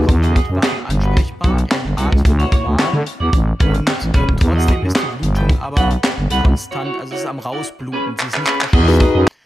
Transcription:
0.08 fm bass E2, muted clean electric guitar stroke, kick, closed hi-hat
0.22 clean electric guitar F#4 G#4 D#5, closed hi-hat
0.35 clean electric guitar F#4 G#4 D#5, kick, closed hi-hat
0.50 fm bass F#2, muted clean electric guitar stroke
0.62 clean electric guitar F#4 G#4 D#5, snare, clap, closed hi-hat
0.76 muted clean electric guitar stroke
0.89 fm bass G1, muted clean electric guitar stroke, closed hi-hat
1.04 clean electric guitar B3 F#4 B4
1.17 kick, closed hi-hat
1.31 muted clean electric guitar stroke
1.43 fm bass B1, clean electric guitar B3 F#4 A4, kick, closed hi-hat
1.58 muted clean electric guitar stroke, closed hi-hat
1.71 snare, clap, closed hi-hat
1.85 fm bass G1, muted clean electric guitar stroke
1.97 fm bass C2, clean electric guitar B3 F#4 A4, closed hi-hat
2.12 fm bass C#2, muted clean electric guitar stroke, kick
2.25 fm bass D2, muted clean electric guitar stroke, kick, closed hi-hat
2.39 clean electric guitar E4 F#4 C#5, closed hi-hat
2.52 clean electric guitar E4 F#4 C#5, kick, closed hi-hat
2.66 fm bass D2, muted clean electric guitar stroke
2.79 fm bass D3, clean electric guitar E4 F#4 C#5, snare, clap, closed hi-hat
2.93 fm bass D3, muted clean electric guitar stroke
3.06 muted clean electric guitar stroke, closed hi-hat
3.20 fm bass E2, clean electric guitar E4 F#4 D5
3.33 fm bass A1, kick, closed hi-hat
3.47 muted clean electric guitar stroke
3.60 fm bass G#1, clean electric guitar C#4 G#4 B4, kick, closed hi-hat
3.74 muted clean electric guitar stroke, closed hi-hat
3.87 muted clean electric guitar stroke, snare, clap, closed hi-hat
4.02 fm bass A1, muted clean electric guitar stroke
4.14 fm bass E1, clean electric guitar C#4 G#4 B4, kick, closed hi-hat
4.29 fm bass D#1, muted clean electric guitar stroke, kick
4.41 fm bass E2, muted clean electric guitar stroke, kick, closed hi-hat
4.55 clean electric guitar F#4 G#4 D#5
4.68 clean electric guitar F#4 G#4 D#5, kick, closed hi-hat
4.82 fm bass F#2, muted clean electric guitar stroke
4.95 clean electric guitar F#4 G#4 D#5, snare, clap, closed hi-hat
5.10 muted clean electric guitar stroke
5.22 fm bass G1, muted clean electric guitar stroke, closed hi-hat
5.36 clean electric guitar A4 B4 G5
5.49 kick, closed hi-hat
5.63 muted clean electric guitar stroke
5.76 fm bass B1, clean electric guitar A4 B4 F#5, kick, closed hi-hat
5.91 muted clean electric guitar stroke, closed hi-hat
6.03 muted clean electric guitar stroke, snare, clap, closed hi-hat
6.17 fm bass G1, muted clean electric guitar stroke
6.30 fm bass C2, clean electric guitar A4 B4 F#5, closed hi-hat
6.44 fm bass C#2, muted clean electric guitar stroke, kick
6.57 muted clean electric guitar stroke
6.71 clean electric guitar E4 F#4 C#5
6.84 clean electric guitar E4 F#4 C#5
6.98 muted clean electric guitar stroke
7.11 clean electric guitar E4 F#4 C#5
7.25 muted clean electric guitar stroke
7.38 muted clean electric guitar stroke
7.52 clean electric guitar E4 F#4 D5
7.80 muted clean electric guitar stroke
7.92 clean electric guitar C#4 G#4 B4
8.07 muted clean electric guitar stroke
8.19 muted clean electric guitar stroke, clap
8.34 clean electric guitar C#4 G#4 B4, clap
8.46 clean electric guitar C#4 G#4 B4, clap
8.61 muted clean electric guitar stroke, clap
8.73 fm bass E2, clean electric guitar F#4 G#4 D#5, kick, crash
8.88 tine electric piano D#4 F#4 G#4 B4, muted clean electric guitar stroke, closed hi-hat
9.00 tine electric piano D#4 F#4 G#4 B4, clean electric guitar F#4 G#4 D#5, kick, closed hi-hat
9.15 fm bass F#2, clean electric guitar F#4 G#4 D#5

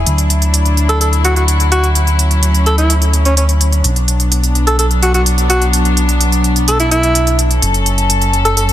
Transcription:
0.06 analog synth bass D2, string section F#3 D4 E4, closed hi-hat
0.18 closed hi-hat
0.30 closed hi-hat
0.42 closed hi-hat
0.54 closed hi-hat
0.66 closed hi-hat
0.77 closed hi-hat
0.89 alto saxophone A4, closed hi-hat
1.01 alto saxophone A4, closed hi-hat
1.13 closed hi-hat
1.24 alto saxophone F#4, closed hi-hat
1.36 alto saxophone F#4, closed hi-hat
1.48 closed hi-hat
1.60 closed hi-hat
1.72 alto saxophone F#4, closed hi-hat
1.84 closed hi-hat
1.95 string section C#4, closed hi-hat
2.07 closed hi-hat
2.19 closed hi-hat
2.31 closed hi-hat
2.43 closed hi-hat
2.54 closed hi-hat
2.66 alto saxophone A4, closed hi-hat
2.78 alto saxophone E4, closed hi-hat
2.90 closed hi-hat
3.02 closed hi-hat
3.13 closed hi-hat
3.25 alto saxophone C#4, closed hi-hat
3.37 alto saxophone C#4, closed hi-hat
3.49 closed hi-hat
3.61 closed hi-hat
3.73 closed hi-hat
3.84 analog synth bass B1, string section F#3 B3 D4, closed hi-hat
3.96 closed hi-hat
4.08 closed hi-hat
4.20 closed hi-hat
4.32 closed hi-hat
4.44 closed hi-hat
4.55 closed hi-hat
4.67 alto saxophone A4, closed hi-hat
4.79 alto saxophone A4, closed hi-hat
4.91 closed hi-hat
5.02 alto saxophone F#4, closed hi-hat
5.14 alto saxophone F#4, closed hi-hat
5.26 closed hi-hat
5.38 closed hi-hat
5.50 alto saxophone F#4, closed hi-hat
5.62 closed hi-hat
5.73 closed hi-hat
5.85 closed hi-hat
5.97 closed hi-hat
6.09 closed hi-hat
6.21 closed hi-hat
6.32 closed hi-hat
6.44 closed hi-hat
6.56 closed hi-hat
6.68 alto saxophone A4, closed hi-hat
6.80 alto saxophone E4, closed hi-hat
6.91 alto saxophone E4, closed hi-hat
7.03 closed hi-hat
7.15 closed hi-hat
7.27 closed hi-hat
7.39 closed hi-hat
7.51 closed hi-hat
7.62 analog synth bass F#1, string section F#3 C#4 A4, closed hi-hat
7.74 closed hi-hat
7.86 closed hi-hat
7.98 closed hi-hat
8.10 closed hi-hat
8.22 closed hi-hat
8.33 closed hi-hat
8.45 alto saxophone A4, closed hi-hat
8.57 alto saxophone A4, closed hi-hat
8.69 closed hi-hat

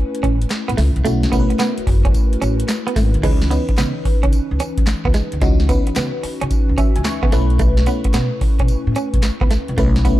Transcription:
Already playing: fm electric piano A3 C#4 E4 B4
0.15 closed hi-hat
0.23 upright bass A1, clean electric guitar C#4, kick, closed hi-hat
0.42 closed hi-hat
0.50 muted clean electric guitar stroke, snare, clap, closed hi-hat
0.68 upright bass A1, clean electric guitar B3, closed hi-hat
0.77 upright bass C#2, clean electric guitar A3, snare, open hi-hat
0.96 upright bass C2, closed hi-hat
1.05 upright bass B1, clean electric guitar A3, fm electric piano A3 C#4 E4 F#4, closed hi-hat, tambourine
1.23 snare, closed hi-hat
1.32 upright bass B1, fm electric piano A3 C#4 E4 A#4, clean electric guitar B3, kick, closed hi-hat, tambourine
1.40 fm electric piano B4
1.50 muted clean electric guitar stroke, closed hi-hat
1.59 clean electric guitar B3, snare, clap, closed hi-hat, tambourine
1.78 muted upright bass stroke, closed hi-hat
1.87 upright bass F#1, muted clean electric guitar stroke, kick, open hi-hat
2.05 clean electric guitar C#4, kick, closed hi-hat
2.14 kick, closed hi-hat, tambourine
2.33 closed hi-hat
2.42 upright bass A1, clean electric guitar C#4, closed hi-hat, tambourine
2.60 closed hi-hat
2.69 muted clean electric guitar stroke, snare, clap, closed hi-hat, tambourine
2.87 clean electric guitar B3, closed hi-hat
2.96 upright bass G#1, clean electric guitar A3, kick, snare, open hi-hat, tambourine
3.14 upright bass D2, closed hi-hat
3.23 upright bass C#2, fm electric piano E3 C#4 D#4 B4, clean electric guitar G#3, kick, closed hi-hat, crash, tambourine
3.42 snare
3.50 fm electric piano E3 C#4 D#4 B4, clean electric guitar B3, closed hi-hat, tambourine
3.69 muted clean electric guitar stroke, kick, closed hi-hat
3.78 upright bass C#3, clean electric guitar B3, snare, clap, closed hi-hat, tambourine
4.05 muted upright bass stroke, muted clean electric guitar stroke, kick, open hi-hat
4.23 upright bass C#3, clean electric guitar C#4, kick, closed hi-hat
4.32 closed hi-hat, tambourine
4.51 upright bass C#2
4.60 clean electric guitar C#4, closed hi-hat, tambourine
4.78 upright bass E2, kick, closed hi-hat
4.87 muted clean electric guitar stroke, muted upright bass stroke, snare, clap, closed hi-hat, tambourine
5.05 upright bass C#2, clean electric guitar B3, kick
5.14 clean electric guitar G#3, snare, closed hi-hat, tambourine
5.32 upright bass D2, closed hi-hat
5.41 upright bass C#2, fm electric piano E3 C#4 D#4 F#4, clean electric guitar G#3, kick, closed hi-hat, tambourine
5.60 snare
5.69 fm electric piano E3 C#4 D#4 B4, clean electric guitar B3, kick, closed hi-hat, tambourine
5.87 muted clean electric guitar stroke, closed hi-hat
5.96 upright bass C#3, clean electric guitar B3, snare, clap, closed hi-hat, tambourine
6.23 muted clean electric guitar stroke, muted upright bass stroke, open hi-hat
6.41 upright bass C#3, clean electric guitar C#4, closed hi-hat
6.50 kick, closed hi-hat, tambourine
6.69 upright bass C#2
6.78 clean electric guitar C#4, fm electric piano E5, kick, closed hi-hat, tambourine
6.96 upright bass C#2, fm electric piano G#5, closed hi-hat
7.05 fm electric piano C#6, muted clean electric guitar stroke, snare, clap, closed hi-hat, tambourine
7.23 upright bass C#3, clean electric guitar B3, kick
7.32 upright bass B1, fm electric piano A3 C#4 E4 B4, clean electric guitar A3, snare, closed hi-hat, tambourine
7.50 closed hi-hat
7.59 clean electric guitar A3, kick, closed hi-hat, tambourine
7.77 snare
7.86 fm electric piano A3 C#4 E4 B4, clean electric guitar B3, closed hi-hat, tambourine
8.04 muted clean electric guitar stroke, kick, closed hi-hat
8.14 upright bass B2, clean electric guitar B3, snare, clap, closed hi-hat, tambourine
8.41 muted upright bass stroke, muted clean electric guitar stroke, kick, open hi-hat
8.59 upright bass B2, clean electric guitar C#4, kick, closed hi-hat
8.68 closed hi-hat, tambourine
8.87 upright bass A2
8.95 clean electric guitar C#4, closed hi-hat, tambourine
9.14 upright bass B1, kick, closed hi-hat
9.23 muted clean electric guitar stroke, muted upright bass stroke, snare, clap, closed hi-hat, tambourine
9.41 upright bass C#2, clean electric guitar B3, kick
9.51 clean electric guitar A3, snare, closed hi-hat, tambourine
9.68 upright bass C2, closed hi-hat
9.77 upright bass B1, fm electric piano A3 C#4 E4 B4, clean electric guitar A3, kick, closed hi-hat, tambourine
9.96 snare
10.05 fm electric piano A3 C#4 E4 B4, clean electric guitar B3, kick, closed hi-hat, tambourine

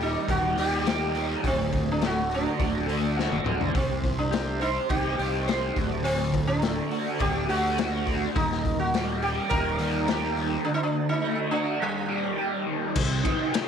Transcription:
Already playing: fingered electric bass D#1, overdriven electric guitar D#2 G3, tonewheel organ G4 D#5 A#5
0.00 sitar D#4, overdriven electric guitar G4, open hi-hat
0.28 fingered electric bass D#1, overdriven electric guitar D#3, sitar F#4, kick, open hi-hat
0.56 fingered electric bass D#2, overdriven electric guitar G3, sitar G4, open hi-hat
0.86 overdriven electric guitar G4, snare, open hi-hat
1.15 overdriven electric guitar D#3, open hi-hat
1.43 fingered electric bass D1, overdriven electric guitar D2, sitar C4, tonewheel organ F#4 D5 A5, kick, open hi-hat
1.73 kick, open hi-hat
1.92 sitar D4
2.01 overdriven electric guitar A3, snare, open hi-hat
2.06 sitar F#4
2.30 overdriven electric guitar F#4, open hi-hat
2.34 sitar D4
2.59 fingered electric bass D1, overdriven electric guitar D3, kick, open hi-hat
2.86 fingered electric bass D2, overdriven electric guitar A3, open hi-hat
3.17 overdriven electric guitar F#4, snare
3.30 fingered electric bass F#1, high tom
3.44 fingered electric bass D1, overdriven electric guitar D3, mid tom
3.60 fingered electric bass C2, floor tom
3.74 fingered electric bass C2, overdriven electric guitar C3, sitar C4, tonewheel organ G4 C5 C6, kick, open hi-hat
4.04 kick, open hi-hat
4.18 sitar D4
4.31 overdriven electric guitar G4, snare, open hi-hat
4.60 sitar D#4, overdriven electric guitar C5, open hi-hat
4.89 fingered electric bass C2, overdriven electric guitar D#4, sitar G4, kick, open hi-hat
5.18 fingered electric bass C2, overdriven electric guitar G4, open hi-hat
5.47 overdriven electric guitar C5, snare, open hi-hat
5.76 fingered electric bass D1, overdriven electric guitar D2, tonewheel organ F#4 D5 A5, kick, open hi-hat
6.04 overdriven electric guitar D2, sitar C4, open hi-hat
6.33 kick, open hi-hat
6.47 sitar D4
6.62 overdriven electric guitar A3, snare, open hi-hat
6.91 overdriven electric guitar F#4, open hi-hat
7.20 fingered electric bass D1, overdriven electric guitar D3, sitar G4, kick, open hi-hat
7.49 fingered electric bass D2, overdriven electric guitar A3, sitar F#4, open hi-hat
7.78 overdriven electric guitar F#4, snare, open hi-hat
8.07 overdriven electric guitar D3, kick, open hi-hat
8.35 fingered electric bass D#1, overdriven electric guitar D#2, tonewheel organ G3 D#5 A#5, sitar D#4, kick, open hi-hat
8.52 snare
8.65 kick, open hi-hat
8.79 sitar F#4
8.94 overdriven electric guitar G3, snare, open hi-hat
9.22 sitar G4, overdriven electric guitar G4, open hi-hat
9.49 fingered electric bass D#1, overdriven electric guitar D#3, sitar A#4, kick, open hi-hat
9.79 fingered electric bass D#2, overdriven electric guitar G3, open hi-hat
10.07 overdriven electric guitar G4, snare, open hi-hat
10.24 snare
10.37 overdriven electric guitar D#3, open hi-hat
10.65 overdriven electric guitar D2, sitar D4, tonewheel organ F#4 D5 A5
10.74 sitar D#4
10.83 sitar D4
11.09 sitar D#4
11.24 overdriven electric guitar A3
11.51 sitar D4, overdriven electric guitar F#4
11.81 overdriven electric guitar D#2, sitar G3, tonewheel organ G4 D#5 A#5
12.09 overdriven electric guitar G3
12.38 overdriven electric guitar G4
12.66 overdriven electric guitar D#3
12.95 fingered electric bass C2, overdriven electric guitar C3, tonewheel organ G4 D#5 C6, kick, crash
13.24 overdriven electric guitar D#4, kick, ride
13.53 overdriven electric guitar G4, snare, ride

